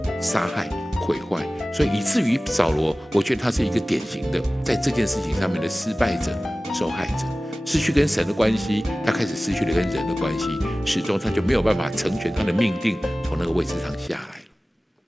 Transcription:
<<
  \new Staff \with { instrumentName = "Grand piano" } { \time 4/4 \key f \major \tempo 4 = 136 e''8 d''8 f''8 a''8 bes''4 g''8 e''8 | f''8 e''8 d''8 b'4. r4 | r2 r8 f''8 d''8 a'8 | b'8 des''8 dis''8 f''8 dis''8 g''8 bes''8 aes''8 |
a''4. r2 r8 | a''4. f''8 e''8 a''8 c'''8 e'''8 | d'''4 r2. | a'8 c''4 c''4. d''4 | }
  \new Staff \with { instrumentName = "Vibraphone" } { \time 4/4 \key f \major << { r1 | r1 | r1 | r1 |
r2 r8 a''8 g''4 | r1 | r2. f''8 g''8 | r1 | } \\ { <a d' c'' g''>1 | <d' g' b' f''>1 | <d' a' c'' f''>1 | <dis' g' b' f''>1 |
<d' bes' c'' e''>2. <cis' a' bes' g''>4 | <d' c'' e''>1 | <d' a' c'' g''>2 <f' a' d'' g''>2 | <d' a'>1 | } >> }
  \new Staff \with { instrumentName = "Nylon-string guitar" } { \time 4/4 \key f \major << { <d' g' a'>4. <d' g'>4. <d' g' a'>4 | <d' f' b'>4 r8 <d' f' b'>4. <d' f' b'>8 r8 | <c' d' a'>4 r8 <c' d' a'>4. <c' d' a'>8 r8 | <f b dis'>4 r8 <f b dis'>4. <f b dis'>8 r8 |
<e bes d'>4. <e bes d'>4. <g bes cis'>8 r8 | <f c' e'>4. <f c' e'>4. <f c' e'>8 r8 | <a d' g'>4 r8 <a d' g'>4. <a d' g'>8 r8 | <c' d' a'>4 r8 <c' d' a'>4. <c' d' a'>4 | } \\ { f2 f2 | g2 d2 | f2 c2 | g,2 g,2 |
c2 g,4 r4 | d2 a,2 | bes,2 f2 | f2 c2 | } >> }
  \new Staff \with { instrumentName = "Upright bass" } { \clef bass \time 4/4 \key f \major f,8 r4 f,8 f,8 f,4. | g,8 r4 d,8 d,8 d,4. | f,8 r4 c,8 c,8 c,4. | g,8 r4 dis,8 dis,8 dis,4. |
c,8 r4 g,8 g,8 g,8 a,,4 | d,8 r4 a,,8 a,,8 a,,4. | bes,,8 r4 f,8 f,,8 c,4. | f,8 r4 c,8 c,8 c,4. | }
  \new DrumStaff \with { instrumentName = "Drums" } \drummode { \time 4/4 <hh bd>8 hh8 <hh ss>8 <hh bd>8 <hh bd>8 <hh ss>8 hh8 <hh bd>8 | <hh bd ss>8 hh8 hh8 <hh bd>8 <hh bd ss>8 hh8 <hh ss>8 <hh bd>8 | <hh bd>8 hh8 <hh ss>8 <hh bd>8 <hh bd>8 <hh ss>8 hh8 <hh bd>8 | <hh bd ss>8 hh8 hh8 <hh bd>8 <hh bd ss>8 hh8 <hh ss>8 <hh bd>8 |
<hh bd>8 hh8 <hh ss>8 <hh bd>8 <hh bd>8 <hh ss>8 hh8 <hh bd>8 | <hh bd ss>8 hh8 hh8 <hh bd>8 <hh bd ss>8 hh8 <hh ss>8 <hh bd>8 | <hh bd>8 hh8 <hh ss>8 <hh bd>8 <hh bd>8 <hh ss>8 hh8 <hh bd>8 | <cymc bd ss>8 hh8 hh8 <hh bd>8 <hh bd ss>8 hh8 <hh ss>8 <hh bd>8 | }
>>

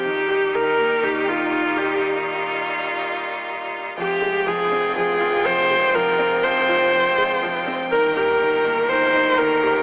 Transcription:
<<
  \new Staff \with { instrumentName = "Viola" } { \time 4/4 \key f \minor \tempo 4 = 122 g'4 bes'4 g'8 f'4 g'8 | r1 | g'4 aes'4 aes'4 c''4 | bes'4 c''2~ c''8 r8 |
bes'8 bes'4. c''4 bes'4 | }
  \new Staff \with { instrumentName = "String quartet" } { \time 4/4 \key f \minor << { g'1 | f'1 | g''1~ | g''1 |
bes'1 | } \\ { <bes, ees g ees'>1~ | <bes, ees g ees'>1 | <c aes f'>1~ | <c aes f'>1 |
<ees bes>1 | } >> }
  \new Staff \with { instrumentName = "Felt piano" } { \clef bass \time 4/4 \key f \minor ees8 g'8 ees8 bes8 ees8 ees'8 ees8 g'8 | r1 | f8 aes8 f8 c'8 f8 f'8 f8 aes8 | f8 c'8 f8 f'8 f8 aes8 f8 c'8 |
ees8 g'8 ees8 bes8 ees8 ees'8 ees8 g'8 | }
  \new Staff \with { instrumentName = "Double bass section" } { \clef bass \time 4/4 \key f \minor r1 | r1 | f,,1~ | f,,1 |
g,,1 | }
>>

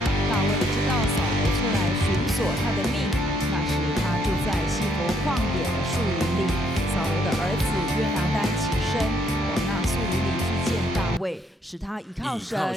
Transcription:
<<
  \new Staff \with { instrumentName = "Clean electric guitar" } { \time 4/4 \key g \minor \tempo 4 = 107 r1 | <g, d g bes d'>8 <d g bes d'>16 <g bes d'>16 <g, d g bes d'>16 <g bes d'>16 <d f c' d' a'>16 <c' d' a'>8 <c' d' a'>16 <f c' d' a'>16 <c' d' a'>16 <d f c' d' a'>8 <f c' d' a'>8 | <g, d g bes d' g'>8 <g bes d' g'>16 <g bes d' g'>16 <g, d g bes d' g'>16 <g bes d' g'>16 <f, c f a c' f'>16 <f a c' f'>8 <f a c' f'>16 <f a c' f'>16 <f a c' f'>16 <f, c f a c' f'>8 <f a c' f'>8 | <g, d g bes d' g'>8 <g bes d' g'>16 <g bes d' g'>16 <g, d g bes d' g'>16 <g bes d' g'>16 <d f c' d' a'>16 <c' d' a'>8 <c' d' a'>16 <f c' d' a'>16 <c' d' a'>16 <d f c' d' a'>8 <f c' d' a'>8 |
<g, d g bes d' g'>8 <g bes d' g'>16 <g bes d' g'>16 <g, d g bes d' g'>16 <g bes d' g'>16 <f, c f a c' f'>16 <f a c' f'>8 <f a c' f'>16 <f a c' f'>16 <f a c' f'>16 <f, c f a c' f'>8 <f a c' f'>8 | }
  \new Staff \with { instrumentName = "Distorted electric guitar" } { \clef bass \time 4/4 \key g \minor <g, d g>8 <g, d g>8 <g, d g>8 <g, d g>8 <g, d g>8 <g, d g>8 <g, d g>8 <g, d g>8 | <g, d g>8 <g, d g>8 <g, d g>8 <d a d'>8 <d a d'>8 <d a d'>8 <d a d'>8 <d a d'>8 | <g, d g>8 <g, d g>8 <g, d g>8 <f, c f>8 <f, c f>8 <f, c f>8 <f, c f>8 <f, c f>8 | <g, d g>8 <g, d g>8 <g, d g>8 <d a d'>8 <d a d'>8 <d a d'>8 <d a d'>8 <d a d'>8 |
<g, d g>8 <g, d g>8 <g, d g>8 <f, c f>8 <f, c f>8 <f, c f>8 <f, c f>8 <f, c f>8 | }
  \new Staff \with { instrumentName = "Distorted electric guitar" } { \clef bass \time 4/4 \key g \minor <g, d g>8 <g, d g>8 <g, d g>8 <g, d g>8 <g, d g>8 <g, d g>8 <g, d g>8 <g, d g>8 | <g, d g>8 <g, d g>8 <g, d g>8 <d a d'>8 <d a d'>8 <d a d'>8 <d a d'>8 <d a d'>8 | <g, d g>8 <g, d g>8 <g, d g>8 <f, c f>8 <f, c f>8 <f, c f>8 <f, c f>8 <f, c f>8 | <g, d g>8 <g, d g>8 <g, d g>8 <d a d'>8 <d a d'>8 <d a d'>8 <d a d'>8 <d a d'>8 |
<g, d g>8 <g, d g>8 <g, d g>8 <f, c f>8 <f, c f>8 <f, c f>8 <f, c f>8 <f, c f>8 | }
  \new Staff \with { instrumentName = "Distorted electric guitar" } { \clef bass \time 4/4 \key g \minor <g, d g>8 <g, d g>8 <g, d g>8 <g, d g>8 <g, d g>8 <g, d g>8 <g, d g>8 <g, d g>8 | r1 | r1 | r1 |
r1 | }
  \new Staff \with { instrumentName = "Picked electric bass" } { \clef bass \time 4/4 \key g \minor g,,8 g,,8 g,,4 g,,4 g,,8 g,,8 | g,,8 g,,8 cis,8 d,8 d,8 d,8 a,,8 f,,8 | g,,8 d,8 g,,8 f,,8 f,,8 f,,8 f,,8 fis,,8 | g,,8 g,,8 g,,8 d,8 d,8 d,8 a,,8 fis,,8 |
g,,8 d,8 g,,8 f,,8 f,,8 f,,8 f,,8 a,,8 | }
  \new DrumStaff \with { instrumentName = "Drums" } \drummode { \time 4/4 <cymc bd>8 cymc16 sn16 <cymc sn>8 cymc16 bd16 <cymc bd>8 <cymc bd>8 sn16 tommh16 toml16 tomfh16 | <cymc bd>8 hh8 <hh sn>8 <hh bd>8 hh8 hh8 <hh sn>8 <hh bd>8 | <hh bd>8 hh8 <hh sn>8 <hh bd>8 hh8 hh8 <hh sn>8 <hh bd>8 | <hh bd>8 hh8 <hh sn>8 <hh bd>8 hh8 hh8 <hh sn>8 <hh bd>8 |
<hh bd>8 hh8 <hh sn>8 <hh bd>8 hh8 hh8 <hh sn>8 <hh bd>8 | }
>>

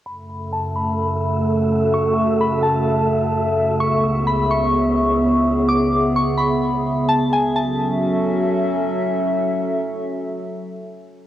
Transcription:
<<
  \new Staff \with { instrumentName = "Synth bell" } { \time 4/4 \key fis \minor \tempo 4 = 128 b''4 a''8 b''2~ b''8 | cis'''4 b''8 a''2~ a''8 | cis'''4 b''8 cis'''2~ cis'''8 | d'''4 cis'''8 b''4. a''8 gis''8 |
a''2. r4 | r1 | }
  \new Staff \with { instrumentName = "Synth texture" } { \time 4/4 \key fis \minor << { e''1~ | e''1~ | e''1 | r1 |
r1 | r1 | } \\ { <a fis'>1~ | <a fis'>1 | <cis' b'>1 | r1 |
r1 | r1 | } >> }
  \new Staff \with { instrumentName = "Ambient pad" } { \time 4/4 \key fis \minor << { <cis e''>1~ | <cis e''>1~ | <cis e''>1~ | <cis e''>1 |
<fis cis' fis' a' e''>1~ | <fis cis' fis' a' e''>1 | } \\ { <fis, a a'>1~ | <fis, a a'>1 | <cis, b gis'>1~ | <cis, b gis'>1 |
r1 | r1 | } >> }
>>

